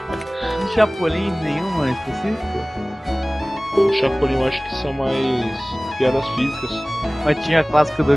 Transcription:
Already playing: bandoneon G4 B4 E5
0.08 upright bass E2, nylon-string guitar B2 E3 G3 B3 E4, bandoneon B3 E4 G4
0.25 vibraphone C5
0.41 upright bass B1, nylon-string guitar B2 E3 G3 B3 E4, bandoneon B3 E4 G4, vibraphone B4, violin B5
0.59 vibraphone A4
0.75 upright bass E2, nylon-string guitar B2 E3 G3 B3 E4, bandoneon B3 E4 G4, vibraphone G4, violin G5
1.09 upright bass E2, nylon-string guitar B2 E3 G#3 B3 E4, bandoneon B3 E4 G#4, violin E5
1.27 violin F#5
1.42 upright bass B1, nylon-string guitar B2 E3 G#3 B3 E4, bandoneon B3 E4 G#4, violin G#5
1.57 violin B5
1.75 upright bass E2, nylon-string guitar B2 E3 G#3 B3 E4, bandoneon B3 E4 G#4
1.91 violin G#5
2.07 upright bass D#2, nylon-string guitar D#3 G#3 B3 F#4, bandoneon B3 F#4 G#4, violin F#5
2.24 violin E5
2.41 upright bass D#2, nylon-string guitar D#3 G#3 B3 F#4, bandoneon B3 F#4 G#4, violin F#5
2.74 upright bass D#2, nylon-string guitar D#3 G#3 B3 F#4, bandoneon B3 F#4 G#4
3.06 upright bass C#2, nylon-string guitar C#3 E3 G#3 D#4 E4, bandoneon C#4 E4, violin F#5
3.23 violin G#5
3.39 nylon-string guitar C#3 E3 G#3 D#4 E4, bandoneon C#4 D#4 E4, violin A5
3.57 violin C#6
3.72 upright bass C#2, nylon-string guitar C#3 E3 G#3 D#4 E4, bandoneon C#4 D#4 E4
3.89 violin A5
4.04 upright bass B1, nylon-string guitar B2 F#3 B3 D#4 F#4, bandoneon B3 D#4 F#4, violin G#5
4.21 violin F#5
4.38 upright bass F#1, nylon-string guitar B2 F#3 B3 D#4 F#4, bandoneon B3 D#4 F#4, violin G#5
4.71 upright bass B1, nylon-string guitar B2 F#3 B3 D#4 F#4, bandoneon B3 D#4 F#4
5.04 upright bass E2, nylon-string guitar B2 G#3 B3 E4, bandoneon E4 G#4, violin E5
5.23 violin F#5
5.37 upright bass B1, nylon-string guitar B2 D#3 G#3 B3 E4, bandoneon D#4 E4 G#4
5.42 violin G#5
5.59 violin B5
5.71 upright bass E2, nylon-string guitar B2 D#3 G#3 B3 E4, bandoneon D#4 E4 G#4
5.91 violin G#5
6.03 upright bass A1, nylon-string guitar E3 A3 C#4 E4, bandoneon C#4 E4 A4, violin A5
6.23 violin C#6
6.37 upright bass E1, nylon-string guitar E3 A3 C#4 E4, bandoneon C#4 E4 A4, violin D#6
6.55 violin E6
6.70 upright bass A1, nylon-string guitar E3 A3 C#4 E4, bandoneon C#4 E4 A4
6.87 violin C#6
7.02 upright bass B1, nylon-string guitar B2 E3 G#3 B3 E4, bandoneon B3 E4 G#4, violin E5
7.21 violin F#5
7.35 upright bass B1, nylon-string guitar B2 E3 G#3 B3 E4, bandoneon B3 E4 G#4, violin G#5
7.54 violin C#5
7.68 upright bass B1, nylon-string guitar B2 F#3 B3 D#4 F#4, bandoneon B3 D#4 F#4
7.87 violin D#5
8.00 upright bass E2, nylon-string guitar B2 E3 G#3 B3 F#4, bandoneon G#3 E4 F#4, violin E5

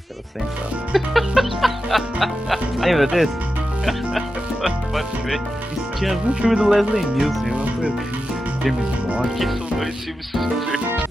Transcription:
0.39 upright bass A#1, grand piano D3 D4 D5, high bongo, high conga, long guiro
0.56 high conga, high timbale
0.71 grand piano F3 F4 A#4, high bongo, high conga, short guiro
0.87 upright bass C2, high bongo, high conga, high timbale, short guiro
1.03 grand piano D#3 D#4 D#5, high bongo, high conga, high timbale, long guiro
1.19 grand piano G3 G4 A#4, high bongo, high conga
1.35 upright bass G1, grand piano G3 G4 A#4, high bongo, low bongo, high conga, high timbale, low timbale, short guiro
1.50 grand piano F3 F4 F5, high bongo, high conga, short guiro
1.66 high bongo, high conga, high timbale, long guiro
1.82 grand piano A#3 A#4 D5, high conga, high timbale
1.98 grand piano A#3 A#4 D5, high bongo, high conga, short guiro
2.13 upright bass F1, grand piano F3 F4 F5, high bongo, high conga, high timbale, short guiro
2.29 grand piano A3 A4 C5, high bongo, high conga, long guiro
2.45 upright bass A1, grand piano A3 A4 C5, high bongo, high conga
2.61 upright bass A#1, high bongo, low bongo, high conga, high timbale, low timbale, short guiro
2.77 grand piano F3 F4 A#4, high bongo, high conga, short guiro
2.92 grand piano D3 D4 D5, high bongo, high conga, long guiro
3.09 high conga, high timbale
3.24 grand piano F3 F4 A#4, high bongo, high conga, short guiro
3.39 upright bass C2, high bongo, high conga, high timbale, short guiro
3.55 grand piano D#3 D#4 D#5, high bongo, high conga, high timbale, long guiro
3.71 grand piano G3 G4 A#4, high bongo, high conga
3.87 upright bass G1, grand piano G3 G4 A#4, high bongo, low bongo, high conga, high timbale, short guiro
4.03 grand piano F3 F4 F5, high bongo, high conga, short guiro
4.19 high bongo, high conga, high timbale, long guiro
4.34 grand piano A#3 A#4 D5, high conga, high timbale
4.50 grand piano A#3 A#4 D5, high bongo, high conga, short guiro
4.66 upright bass F1, grand piano F3 F4 F5, high bongo, high conga, high timbale, short guiro
4.82 grand piano A3 A4 C5, high bongo, high conga, long guiro
4.98 upright bass A1, grand piano A3 A4 C5, high bongo, high conga
5.13 upright bass A#1, high bongo, low bongo, high conga, high timbale, low timbale, short guiro
5.29 grand piano F3 F4 A#4, high bongo, high conga, short guiro
5.45 grand piano D3 D4 D5, high bongo, high conga, long guiro
5.61 high conga, high timbale
5.76 grand piano F3 F4 A#4, high bongo, high conga, short guiro
5.92 upright bass C2, high bongo, high conga, high timbale, short guiro
6.09 grand piano D#3 D#4 D#5, high bongo, high conga, high timbale, long guiro
6.24 grand piano G3 G4 A#4, high bongo, high conga
6.39 upright bass G1, grand piano G3 G4 A#4, high bongo, low bongo, high conga, high timbale, short guiro
6.55 grand piano F3 F4 F5, high bongo, high conga, short guiro
6.71 high bongo, high conga, high timbale, long guiro
6.87 grand piano A#3 A#4 D5, high conga, high timbale
7.03 grand piano A#3 A#4 D5, high bongo, high conga, short guiro
7.18 upright bass F1, grand piano F3 F4 F5, high bongo, high conga, high timbale, short guiro
7.35 grand piano A3 A4 C5, high bongo, high conga, long guiro
7.51 grand piano A3 A4 C5, high bongo, high conga
7.66 upright bass A#1, high bongo, low bongo, high conga, high timbale, short guiro
7.81 grand piano F3 F4 A#4, high bongo, high conga, short guiro
7.97 grand piano D3 D4 D5, high bongo, high conga, long guiro
8.14 high conga, high timbale
8.29 grand piano F3 F4 A#4, high bongo, high conga, short guiro
8.45 upright bass C2, high bongo, high conga, high timbale, short guiro
8.61 grand piano D#3 D#4 D#5, high bongo, high conga, high timbale, long guiro
8.77 grand piano G3 G4 A#4, high bongo, high conga
8.92 upright bass G1, grand piano G3 G4 A#4, high bongo, low bongo, high conga, high timbale, short guiro
9.08 grand piano F3 F4 F5, high bongo, high conga, short guiro
9.24 upright bass G1, grand piano F4 G4 A#4, low bongo, high conga, high timbale, long guiro
9.39 upright bass G1, grand piano F4 G4 A#4, low bongo, high conga, high timbale, long guiro
9.71 upright bass G1, grand piano F4 G4 A#4, low bongo, high conga, high timbale, long guiro
10.34 upright bass F2, grand piano D#4 F4 A4, low bongo, high conga, high timbale, long guiro
10.50 grand piano D3 D4 D5, cowbell, high conga, low agogo, long guiro
10.66 low agogo
10.81 grand piano F3 F4 F5, trumpet section A#4 A#5, cowbell, high conga, low agogo, short guiro
10.98 upright bass C2, grand piano D#4 D#5 D#6, high conga, short guiro

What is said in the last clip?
você senta. ó. Lembra desse? Pode crer. Isso tinha algum filme do Leslie Nielsen, alguma coisa assim, do James Bond. Que são dois filmes super